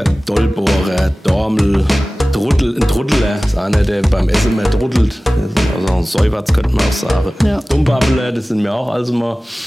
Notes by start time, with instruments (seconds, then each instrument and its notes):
0.06 fm bass C#2, kick, closed hi-hat
0.36 fm bass C#2, closed hi-hat, cowbell
0.67 fm bass C#2, snare, closed hi-hat
0.98 fm bass C#2, closed hi-hat
1.28 fm bass C#2, kick, closed hi-hat
1.59 fm bass C#2, kick, closed hi-hat
1.74 fm bass C#2
1.90 fm bass C#2, snare, closed hi-hat
2.20 fm bass C#2, closed hi-hat, cowbell
2.51 fm bass G#1, kick, closed hi-hat
2.81 fm bass G#1, closed hi-hat, cowbell
3.12 fm bass G#1, snare, closed hi-hat
3.43 fm bass G#1, closed hi-hat
3.73 fm bass G#1, kick, closed hi-hat
4.04 fm bass G#1, kick, closed hi-hat
4.19 fm bass G#1
4.34 fm bass G#1, snare, closed hi-hat
4.65 fm bass G#1, closed hi-hat, cowbell
4.96 fm bass B1, kick, closed hi-hat
5.26 fm bass B1, closed hi-hat, cowbell
5.57 fm bass B1, snare, closed hi-hat
5.87 fm bass B1, closed hi-hat
6.18 fm bass B1, kick, closed hi-hat
6.49 fm bass B1, kick, closed hi-hat
6.64 fm bass B1
6.79 fm bass B1, snare, closed hi-hat
7.09 fm bass B1, closed hi-hat, cowbell
7.40 fm bass C#2, kick, closed hi-hat
7.71 fm bass C#2, closed hi-hat
7.86 mid tom
8.01 fm bass C#2, snare, closed hi-hat